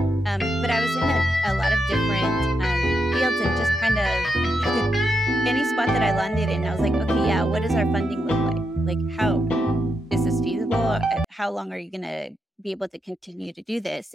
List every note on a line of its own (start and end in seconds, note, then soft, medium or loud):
0.00 0.41 G1 medium
0.00 0.18 C4 medium
0.00 0.18 E4 medium
0.00 0.18 G4 medium
0.00 0.18 B4 medium
0.40 0.69 F1 medium
0.40 1.16 E3 medium
0.40 1.16 C4 medium
0.40 1.17 G4 medium
0.40 1.17 A4 medium
0.40 0.72 F5 medium
0.72 1.63 E5 medium
1.02 1.30 F1 medium
1.02 1.20 C4 medium
1.02 1.20 E4 medium
1.02 1.21 A4 medium
1.48 1.90 C2 medium
1.64 1.94 D5 medium
1.91 2.36 A1 medium
1.91 2.11 C4 medium
1.91 2.11 E4 medium
1.91 2.11 G4 medium
1.91 2.11 A4 medium
1.91 2.50 C5 medium
2.22 2.60 C4 medium
2.22 2.41 C4 medium
2.22 2.60 E4 medium
2.22 2.42 E4 medium
2.22 2.60 G4 medium
2.22 2.60 A4 medium
2.22 2.42 A4 medium
2.39 2.82 C2 medium
2.64 3.16 B4 medium
2.83 3.12 E1 medium
2.83 3.59 B3 medium
2.83 3.59 D4 medium
2.83 3.59 F4 medium
2.83 3.59 G#4 medium
3.13 4.07 D5 medium
3.44 3.73 E1 medium
3.44 3.63 F3 medium
3.44 3.63 B3 medium
3.44 3.63 D4 medium
3.44 3.63 G#4 medium
3.89 4.18 B1 medium
4.06 4.26 B4 medium
4.25 4.45 D#5 medium
4.35 4.64 E1 medium
4.35 4.54 B3 medium
4.35 4.54 D4 medium
4.35 4.54 F4 medium
4.35 4.54 B4 medium
4.45 4.64 E5 medium
4.64 4.84 F3 medium
4.64 5.04 B3 medium
4.64 4.84 B3 medium
4.64 5.03 D4 medium
4.64 4.85 D4 medium
4.64 5.04 F4 medium
4.64 5.04 G#4 medium
4.64 4.85 G#4 medium
4.64 4.84 D5 medium
4.81 5.27 G#1 medium
4.94 9.46 A4 medium
5.27 5.55 A1 medium
5.27 6.02 B3 medium
5.27 6.03 C4 medium
5.27 6.02 E4 medium
5.27 6.03 G4 medium
5.87 6.16 A1 medium
5.87 6.05 E3 medium
5.87 6.06 A3 medium
5.87 6.06 C4 medium
5.87 6.06 G4 loud
5.87 6.17 G5 medium
6.18 6.32 E5 medium
6.32 6.76 E2 medium
6.32 6.47 D#5 medium
6.48 6.63 D5 medium
6.63 6.78 E5 medium
6.78 7.22 D2 medium
6.78 6.97 B3 medium
6.78 6.97 C4 medium
6.78 6.97 E4 medium
6.78 6.97 G4 medium
6.78 6.93 D#5 medium
6.94 7.08 D5 medium
7.08 7.27 E3 medium
7.08 7.27 A3 medium
7.08 7.46 B3 medium
7.08 7.47 C4 medium
7.08 7.27 C4 medium
7.08 7.47 E4 medium
7.08 7.47 G4 medium
7.08 7.28 G4 medium
7.08 7.23 C5 medium
7.24 7.68 E2 medium
7.24 7.38 A4 medium
7.38 7.53 C5 medium
7.54 7.68 A4 medium
7.69 7.98 E2 medium
7.69 8.45 B3 medium
7.69 8.45 C4 medium
7.69 8.45 E4 medium
7.69 8.45 G4 medium
7.69 7.99 G4 medium
8.00 9.78 E4 medium
8.29 8.59 A1 medium
8.29 8.48 E3 medium
8.29 8.48 A3 medium
8.29 8.49 C4 medium
8.29 8.49 G4 medium
8.76 9.04 E2 medium
9.21 9.50 A1 medium
9.21 9.40 B3 medium
9.21 9.40 C4 medium
9.21 9.40 E4 medium
9.21 9.40 G4 medium
9.50 9.69 E3 medium
9.50 9.69 A3 medium
9.50 9.89 B3 medium
9.50 9.89 C4 medium
9.50 9.70 C4 medium
9.50 9.88 E4 medium
9.50 9.89 G4 medium
9.50 9.70 G4 medium
9.67 9.95 A1 medium
10.11 10.40 A1 medium
10.11 10.87 B3 medium
10.11 10.87 C4 medium
10.11 10.87 E4 medium
10.11 10.87 G4 medium
10.72 11.01 A1 loud
10.72 10.90 E3 medium
10.72 10.90 A3 medium
10.72 10.91 C4 medium
10.72 10.91 G4 medium
11.03 11.17 G5 medium
11.17 11.24 E2 medium
11.17 11.24 D5 medium